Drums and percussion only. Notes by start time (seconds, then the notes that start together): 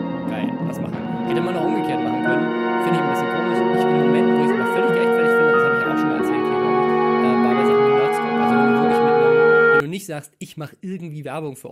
0.11 taiko
0.27 taiko high
0.43 taiko high
0.60 taiko mid
0.76 taiko low
0.92 taiko
1.09 taiko mid
1.41 taiko mid
1.58 taiko
2.08 taiko
2.25 taiko mid
2.91 taiko mid
3.07 taiko
3.56 taiko
3.73 taiko mid
4.06 taiko mid
4.22 taiko
4.71 taiko
4.88 taiko mid
5.54 taiko mid
5.70 taiko
6.19 taiko
6.86 taiko
7.35 taiko
8.34 taiko
8.83 taiko
9.50 taiko